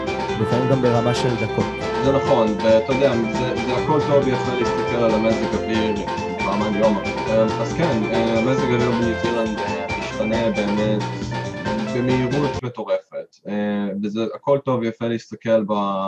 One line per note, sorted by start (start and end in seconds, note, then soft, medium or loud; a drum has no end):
0.00 0.18 C2 medium
0.06 0.20 G3 medium
0.06 0.20 C4 medium
0.06 0.21 E4 medium
0.06 0.27 G4 medium
0.06 0.21 G4 medium
0.06 0.14 G5 medium
0.06 snare medium
0.06 high conga medium
0.06 shekere medium
0.10 0.29 E3 medium
0.18 snare medium
0.18 low agogo medium
0.28 0.48 B1 medium
0.28 0.45 D3 medium
0.28 0.42 G3 medium
0.28 0.42 B3 medium
0.28 0.43 D4 medium
0.28 0.42 G4 medium
0.28 0.43 G4 medium
0.28 0.35 B4 medium
0.28 kick medium
0.28 muted conga soft
0.28 shekere medium
0.41 0.77 F3 medium
0.41 0.74 A4 loud
0.50 1.08 B1 medium
0.50 0.62 G3 medium
0.50 0.62 B3 medium
0.50 0.62 D4 medium
0.50 0.60 G4 medium
0.50 snare medium
0.50 muted conga soft
0.50 low agogo medium
0.50 shekere medium
0.61 0.76 B3 soft
0.61 0.75 D4 soft
0.61 0.74 G4 medium
0.61 0.68 B4 medium
0.61 shekere soft
0.72 0.89 D3 medium
0.72 0.85 G4 medium
0.72 kick medium
0.72 high conga medium
0.72 shekere medium
0.83 1.18 A4 loud
0.83 0.90 D5 medium
0.83 snare medium
0.83 low agogo medium
0.88 1.21 F3 medium
0.94 1.07 G3 medium
0.94 1.08 B3 medium
0.94 1.08 D4 medium
0.94 1.09 G4 medium
0.94 muted conga soft
0.94 shekere medium
1.05 1.12 G5 medium
1.05 shekere soft
1.16 1.93 C2 loud
1.16 1.29 G3 medium
1.16 1.30 C4 medium
1.16 1.48 G4 medium
1.16 1.31 G4 medium
1.16 muted clean electric guitar stroke medium
1.16 muted nylon-string guitar stroke medium
1.16 kick medium
1.16 snare medium
1.16 muted conga soft
1.16 low agogo medium
1.16 shekere medium
1.20 1.51 E3 medium
1.28 snare medium
1.37 1.51 G3 medium
1.37 1.52 C4 medium
1.37 1.53 G4 medium
1.37 1.44 G5 medium
1.37 muted nylon-string guitar stroke medium
1.37 shekere medium
1.48 1.84 G4 medium
1.48 muted clean electric guitar stroke medium
1.48 shekere soft
1.54 1.89 E3 medium
1.60 1.66 C5 medium
1.60 kick medium
1.60 snare medium
1.60 high conga medium
1.60 low conga medium
1.60 low agogo medium
1.60 shekere medium
1.70 1.82 C4 soft
1.70 1.82 E4 soft
1.70 1.81 G4 medium
1.70 1.77 G5 medium
1.81 1.95 G3 medium
1.81 1.95 C4 medium
1.81 1.96 E4 medium
1.81 1.96 G4 medium
1.81 2.69 A4 medium
1.81 1.88 E5 medium
1.81 snare medium
1.81 high conga medium
1.81 shekere medium
1.87 2.72 F3 medium
1.92 1.98 C5 medium
1.92 snare medium
1.92 low agogo medium
1.92 shekere soft
2.03 2.23 F2 medium
2.03 2.17 F3 medium
2.03 2.17 C4 medium
2.03 2.18 A4 medium
2.03 muted nylon-string guitar stroke medium
2.03 kick medium
2.03 muted conga soft
2.03 high conga medium
2.03 shekere medium
2.14 2.20 F5 medium
2.24 2.83 F2 medium
2.24 2.36 F3 medium
2.24 2.36 C4 medium
2.24 2.36 F4 medium
2.24 2.34 A4 medium
2.24 2.32 C5 medium
2.24 snare medium
2.24 muted conga soft
2.24 low agogo medium
2.24 shekere medium
2.36 2.51 C4 soft
2.36 2.50 F4 soft
2.36 2.49 A4 medium
2.36 2.43 A5 medium
2.36 shekere soft
2.47 kick medium
2.47 shekere medium
2.59 2.65 C5 medium
2.59 snare medium
2.59 low agogo medium
2.68 2.82 F3 medium
2.68 2.82 C4 medium
2.68 2.83 F4 medium
2.68 2.83 A4 medium
2.68 2.75 A5 medium
2.68 muted conga soft
2.68 high conga medium
2.68 shekere medium
2.80 2.86 F5 medium
2.90 3.67 C2 loud
2.90 3.03 G3 medium
2.90 3.04 C4 medium
2.90 3.04 E4 medium
2.90 3.05 G4 medium
2.90 2.97 G5 medium
2.90 kick medium
2.90 snare medium
2.90 muted conga soft
2.90 low agogo medium
2.90 shekere medium
3.02 3.08 E5 medium
3.02 snare medium
3.12 3.26 E3 medium
3.12 3.25 G3 medium
3.12 3.26 C4 medium
3.12 3.27 E4 medium
3.12 3.25 G4 medium
3.12 3.27 G4 medium
3.12 3.19 C5 medium
3.12 shekere medium
3.23 3.57 C3 medium
3.23 3.55 E4 medium
3.23 3.30 G5 medium
3.23 shekere soft
3.34 kick medium
3.34 snare medium
3.34 high conga loud
3.34 low agogo medium
3.34 shekere medium
3.44 3.57 C4 soft
3.44 3.56 E4 soft
3.44 3.55 G4 medium
3.44 3.52 C5 medium
3.54 3.75 E3 medium
3.54 3.69 G3 medium
3.54 3.70 E4 medium
3.54 3.76 G4 medium
3.54 3.63 G5 medium
3.54 snare medium
3.54 high conga medium
3.54 shekere medium
3.59 3.71 G4 medium
3.68 snare medium
3.68 low agogo medium
3.76 3.97 B1 medium
3.76 3.89 D3 medium
3.76 3.91 G3 medium
3.76 3.92 D4 medium
3.76 3.88 G4 medium
3.76 3.92 G4 medium
3.76 3.85 B4 medium
3.76 muted nylon-string guitar stroke medium
3.76 kick medium
3.76 muted conga soft
3.76 shekere medium
3.87 4.22 F3 medium
3.87 4.20 A4 loud
3.87 snare soft
3.99 4.57 B1 medium
3.99 4.10 G3 medium
3.99 4.11 B3 medium
3.99 4.11 D4 medium
3.99 4.09 G4 medium
3.99 snare medium
3.99 muted conga soft
3.99 low agogo medium
3.99 shekere medium
4.10 4.25 B3 soft
4.10 4.24 D4 soft
4.10 4.23 G4 medium
4.10 4.17 B4 medium
4.10 shekere soft
4.19 4.30 D3 medium
4.19 4.28 G4 medium
4.19 kick medium
4.19 high conga medium
4.19 shekere medium
4.29 4.61 E3 medium
4.29 4.61 G4 medium
4.29 muted clean electric guitar stroke medium
4.29 low agogo medium
4.33 snare medium
4.43 4.56 G3 medium
4.43 4.57 B3 medium
4.43 4.57 D4 medium
4.43 4.58 G4 medium
4.43 muted conga soft
4.43 shekere medium
4.54 4.60 G5 medium
4.54 shekere soft
4.61 4.96 E3 medium
4.61 4.78 G3 medium
4.61 4.97 A4 medium
4.61 4.71 E5 medium
4.65 5.42 C2 loud
4.65 4.79 C4 medium
4.65 4.79 E4 medium
4.65 4.79 G4 medium
4.65 kick medium
4.65 snare medium
4.65 muted conga soft
4.65 low agogo medium
4.65 shekere medium
4.75 4.82 C5 medium
4.75 snare medium
4.85 4.99 G3 medium
4.85 5.00 C4 medium
4.85 5.01 E4 medium
4.85 5.01 G4 medium
4.85 4.93 G5 medium
4.85 shekere medium
4.95 5.31 E3 medium
4.95 5.29 G4 loud
4.95 5.04 E5 medium
4.95 shekere soft
5.09 kick medium
5.09 snare medium
5.09 high conga loud
5.09 low conga medium
5.09 low agogo medium
5.09 shekere medium
5.19 5.30 C4 soft
5.19 5.31 E4 soft
5.19 5.30 G4 soft
5.19 5.26 G5 medium
5.27 6.17 C3 medium
5.27 5.44 G3 medium
5.27 6.16 F4 medium
5.27 5.37 E5 medium
5.27 snare medium
5.27 high conga medium
5.27 shekere medium
5.31 5.44 C4 medium
5.31 5.45 E4 medium
5.31 5.46 G4 medium
5.42 5.48 C5 medium
5.42 snare medium
5.42 low agogo medium
5.52 5.72 F2 medium
5.52 5.66 F3 medium
5.52 5.66 C4 medium
5.52 5.66 F4 medium
5.52 5.67 A4 medium
5.52 kick medium
5.52 muted conga soft
5.52 high conga medium
5.52 shekere medium
5.63 5.69 F5 medium
5.73 6.32 F2 medium
5.73 5.85 F3 medium
5.73 5.86 C4 medium
5.73 5.86 F4 medium
5.73 5.84 A4 medium
5.73 5.81 C5 medium
5.73 snare medium
5.73 muted conga soft
5.73 low agogo medium
5.73 shekere medium
5.85 6.00 C4 soft
5.85 5.99 F4 medium
5.85 5.98 A4 medium
5.85 5.92 A5 medium
5.85 shekere soft
5.96 kick medium
5.96 shekere medium
6.07 6.13 C5 medium
6.07 snare medium
6.07 low agogo medium
6.17 6.31 F3 medium
6.17 6.32 C4 medium
6.17 6.32 F4 medium
6.17 6.33 A4 medium
6.17 6.24 A5 medium
6.17 muted conga soft
6.17 high conga medium
6.17 shekere loud
6.29 6.35 F5 medium
6.29 shekere soft
6.39 7.16 C2 loud
6.39 6.53 G3 medium
6.39 6.54 E4 medium
6.39 6.55 G4 medium
6.39 6.46 G5 medium
6.39 muted nylon-string guitar stroke medium
6.39 kick medium
6.39 snare medium
6.39 muted conga soft
6.39 low agogo medium
6.39 shekere medium
6.50 6.56 E5 medium
6.50 snare medium
6.60 6.72 E3 medium
6.60 6.75 C4 medium
6.60 6.76 E4 medium
6.60 6.71 G4 medium
6.60 6.76 G4 medium
6.60 6.67 C5 medium
6.60 shekere medium
6.72 7.03 C3 medium
6.72 7.03 E4 medium
6.72 6.78 G5 medium
6.72 shekere soft
6.83 6.89 E5 medium
6.83 kick medium
6.83 snare medium
6.83 high conga medium
6.83 low agogo medium
6.83 shekere medium
6.94 7.04 C4 soft
6.94 7.06 E4 soft
6.94 7.05 G4 soft
6.94 7.00 C5 medium
7.04 7.26 E3 medium
7.04 7.18 G3 medium
7.04 7.19 C4 medium
7.04 7.19 E4 medium
7.04 7.24 G4 medium
7.04 7.11 G5 medium
7.04 snare medium
7.04 high conga medium
7.04 shekere loud
7.08 7.20 G4 medium
7.16 snare medium
7.16 low agogo medium
7.25 7.46 B1 medium
7.25 7.39 D3 medium
7.25 7.40 B3 medium
7.25 7.36 G4 medium
7.25 7.41 G4 medium
7.25 7.33 B4 medium
7.25 muted nylon-string guitar stroke medium
7.25 kick medium
7.25 muted conga soft
7.25 shekere medium
7.37 7.72 F3 medium
7.37 7.69 A4 medium
7.48 8.06 B1 medium
7.48 7.60 B3 medium
7.48 7.61 D4 medium
7.48 muted nylon-string guitar stroke medium
7.48 snare medium
7.48 muted conga soft
7.48 low agogo medium
7.48 shekere medium
7.59 7.74 D4 soft
7.59 7.73 G4 medium
7.59 7.66 B4 medium
7.59 shekere soft
7.68 8.03 D3 medium
7.68 8.00 G4 medium
7.68 kick medium
7.68 high conga medium
7.68 shekere medium
7.82 7.88 D5 medium
7.82 snare medium
7.82 low agogo medium
7.90 8.05 B3 medium
7.90 8.06 D4 medium
7.90 8.07 G4 medium
7.90 muted conga soft
7.90 shekere medium
8.01 8.08 D3 medium
8.01 8.06 F4 medium
8.01 8.09 G5 medium
8.01 shekere soft
8.12 8.91 C2 medium
8.12 8.46 E3 medium
8.12 8.27 G3 medium
8.12 8.27 C4 medium
8.12 8.28 E4 medium
8.12 8.46 G4 medium
8.12 8.28 G4 medium
8.12 8.20 E5 medium
8.12 kick medium
8.12 snare medium
8.12 muted conga soft
8.12 low agogo medium
8.12 shekere medium
8.25 snare medium
8.35 8.49 G3 medium
8.35 8.50 C4 medium
8.35 8.51 E4 medium
8.35 8.51 G4 medium
8.35 8.43 G5 medium
8.35 shekere loud
8.45 8.90 E3 medium
8.45 8.89 A4 loud
8.45 muted clean electric guitar stroke medium
8.45 shekere soft
8.58 8.65 C5 medium
8.58 kick medium
8.58 snare medium
8.58 high conga loud
8.58 low conga medium
8.58 low agogo medium
8.58 shekere medium
8.68 8.79 C4 soft
8.68 8.81 E4 soft
8.68 8.80 G4 soft
8.68 8.76 G5 medium
8.79 8.93 G3 medium
8.79 8.94 C4 medium
8.79 8.95 E4 medium
8.79 8.95 G4 medium
8.79 8.86 E5 medium
8.79 snare medium
8.79 high conga medium
8.79 shekere loud
8.89 9.01 G3 medium
8.89 9.00 B4 medium
8.89 8.97 C5 medium
8.89 snare medium
8.89 low agogo medium
9.00 9.22 F2 medium
9.00 9.64 A3 medium
9.00 9.15 F4 medium
9.00 9.16 A4 medium
9.00 9.64 C5 loud
9.00 muted nylon-string guitar stroke medium
9.00 kick medium
9.00 muted conga soft
9.00 high conga medium
9.00 shekere medium
9.12 9.18 F5 medium
9.12 snare soft
9.22 9.82 F2 medium
9.22 9.34 C4 medium
9.22 9.35 F4 medium
9.22 9.33 A4 medium
9.22 9.29 C5 medium
9.22 snare medium
9.22 muted conga soft
9.22 low conga medium
9.22 low agogo medium
9.22 shekere medium
9.34 9.50 F4 soft
9.34 9.48 A4 medium
9.34 9.40 A5 medium
9.34 shekere soft
9.46 kick medium
9.46 shekere medium
9.56 9.62 C5 medium
9.56 snare medium
9.56 low agogo medium
9.66 9.81 C4 medium
9.66 9.82 F4 medium
9.66 9.82 A4 medium
9.66 9.73 A5 medium
9.66 high conga medium
9.66 shekere medium
9.77 9.84 F5 medium
9.88 10.66 C2 medium
9.88 10.02 G3 medium
9.88 10.03 E4 medium
9.88 10.04 G4 medium
9.88 9.95 G5 medium
9.88 muted nylon-string guitar stroke medium
9.88 kick medium
9.88 snare medium
9.88 muted conga soft
9.88 low agogo medium
9.88 shekere medium
10.00 10.06 E5 medium
10.00 snare medium
10.10 10.22 G3 medium
10.10 10.23 C4 medium
10.10 10.21 G4 medium
10.10 10.17 C5 medium
10.10 muted nylon-string guitar stroke medium
10.10 muted conga soft
10.10 shekere medium
10.22 10.37 C4 soft
10.22 10.36 E4 soft
10.22 10.36 G4 medium
10.22 10.28 G5 medium
10.33 10.39 E5 medium
10.33 kick medium
10.33 snare medium
10.33 high conga medium
10.33 low agogo medium
10.33 shekere medium
10.44 10.50 C5 medium
10.54 10.69 G3 medium
10.54 10.70 C4 medium
10.54 10.70 E4 medium
10.54 10.61 G5 medium
10.54 snare medium
10.54 muted conga soft
10.54 shekere medium
10.59 10.71 G4 medium
10.66 snare medium
10.66 low agogo medium
10.77 11.16 B1 medium
10.77 10.89 B3 medium
10.77 10.89 D4 medium
10.77 10.87 G4 medium
10.77 10.83 B4 medium
10.77 kick medium
10.77 muted conga soft
10.77 shekere medium
10.88 11.03 D4 soft
10.88 11.01 G4 medium
11.00 snare medium
11.00 low agogo medium
11.00 shekere medium
11.10 11.25 D4 soft
11.10 11.24 G4 medium
11.10 11.16 B4 medium
11.10 snare soft
11.22 11.41 B1 medium
11.22 kick medium
11.22 high conga medium
11.22 shekere medium
11.31 11.38 D5 medium
11.31 snare medium
11.31 low agogo medium
11.42 11.63 G2 medium
11.42 11.56 B3 medium
11.42 11.57 D4 medium
11.42 11.58 G4 medium
11.42 shekere medium
11.54 11.60 D5 medium
11.54 snare soft
11.65 12.43 C2 medium
11.65 11.79 G3 medium
11.65 11.79 C4 medium
11.65 11.80 E4 medium
11.65 11.80 G4 medium
11.65 11.71 C5 medium
11.65 kick medium
11.65 snare medium
11.65 muted conga soft
11.65 low agogo medium
11.65 shekere medium
11.77 snare medium
11.87 11.99 C4 medium
11.87 11.97 G4 medium
11.87 11.93 E5 medium
11.87 muted nylon-string guitar stroke medium
11.87 muted conga soft
11.87 shekere medium
11.97 12.13 E4 soft
11.97 12.12 G4 medium
11.97 12.04 C5 medium
12.01 12.13 C4 soft
12.09 12.16 G4 medium
12.09 kick medium
12.09 snare medium
12.09 high conga medium
12.09 low agogo medium
12.09 shekere medium
12.20 12.26 E5 medium
12.31 12.45 G3 medium
12.31 12.46 C4 medium
12.31 12.46 E4 medium
12.31 12.47 G4 medium
12.31 12.37 C5 medium
12.31 snare medium
12.31 muted conga soft
12.31 high conga medium
12.31 low conga medium
12.31 shekere medium
12.42 12.49 G4 medium
12.42 snare medium
12.42 low agogo medium
12.53 12.59 F2 medium
12.53 12.59 F3 medium
12.53 12.59 C4 medium
12.53 12.59 F4 medium
12.53 12.59 A4 medium
12.53 kick medium
12.53 muted conga soft
12.53 shekere medium